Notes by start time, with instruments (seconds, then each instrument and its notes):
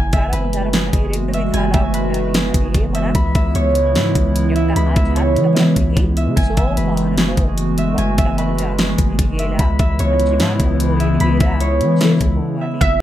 Already playing: 808-style bass F#1, analog synth pad E3 G#3 A3 B3 F#4, harp E4 C#5 E5 G#5
0.13 808-style bass F#1, harp E5, kick, closed hi-hat
0.33 808-style bass F#1, harp B4, closed hi-hat
0.53 closed hi-hat
0.73 harp G#4, snare, closed hi-hat
0.93 808-style bass F#1, kick, closed hi-hat
1.13 closed hi-hat
1.34 harp E5, closed hi-hat
1.54 808-style bass F#1, harp G#5, closed hi-hat
1.74 808-style bass F#1, harp E5, kick, closed hi-hat
1.94 harp B4, closed hi-hat
2.14 closed hi-hat
2.34 harp G#4, snare, closed hi-hat
2.54 808-style bass F#1, kick, closed hi-hat
2.74 808-style bass F#1, kick, closed hi-hat
2.95 harp E5, closed hi-hat
3.15 808-style bass C#2, analog synth pad C#3 G#3 E4, harp B5, kick, closed hi-hat
3.35 808-style bass C#2, harp E5, kick, closed hi-hat
3.55 808-style bass C#2, harp C#5, closed hi-hat
3.75 closed hi-hat
3.95 808-style bass G#2, harp E4, snare, closed hi-hat
4.15 808-style bass C#2, kick, closed hi-hat
4.36 closed hi-hat
4.56 harp E5, closed hi-hat
4.76 808-style bass C#2, harp B5, closed hi-hat
4.96 808-style bass C#2, harp E5, kick, closed hi-hat
5.16 harp C#5, closed hi-hat
5.36 808-style bass E3, closed hi-hat
5.56 harp E4, snare, closed hi-hat
5.76 808-style bass C#2, kick, closed hi-hat
5.97 808-style bass C#2, kick, closed hi-hat
6.17 harp E5, closed hi-hat
6.27 808-style bass C#3
6.36 808-style bass F#1, analog synth pad A3 F#4, harp G#5, kick, closed hi-hat
6.57 808-style bass F#1, harp E5, kick, closed hi-hat
6.77 808-style bass F#1, harp B4, closed hi-hat
6.97 closed hi-hat
7.18 harp G#4, snare, closed hi-hat
7.37 808-style bass F#1, kick, closed hi-hat
7.58 closed hi-hat
7.78 harp E5, closed hi-hat
7.98 808-style bass F#1, harp G#5, closed hi-hat
8.18 808-style bass F#1, harp E5, kick, closed hi-hat
8.38 harp B4, closed hi-hat
8.59 closed hi-hat
8.79 harp G#4, snare, closed hi-hat
8.98 808-style bass F#1, kick, closed hi-hat
9.19 808-style bass F#1, kick, closed hi-hat
9.39 harp E5, closed hi-hat
9.59 808-style bass C#2, analog synth pad C#3 E3 B3 E4, harp B5, kick, closed hi-hat
9.79 808-style bass C#2, harp E5, kick, closed hi-hat
9.99 808-style bass C#2, harp C#5, closed hi-hat
10.20 closed hi-hat
10.40 808-style bass G#2, harp E4, snare, closed hi-hat
10.60 808-style bass C#2, kick, closed hi-hat
10.80 closed hi-hat
11.00 harp E5, closed hi-hat
11.20 808-style bass C#2, harp B5, closed hi-hat
11.40 808-style bass C#2, harp E5, kick, closed hi-hat
11.61 harp C#5, closed hi-hat
11.81 808-style bass E3, closed hi-hat
12.00 harp E4, snare, closed hi-hat
12.21 808-style bass C#2, kick, closed hi-hat
12.61 harp E5
12.81 808-style bass F#1, analog synth pad E3 G#3 A3 B3 F#4, synth pluck E5, kick, closed hi-hat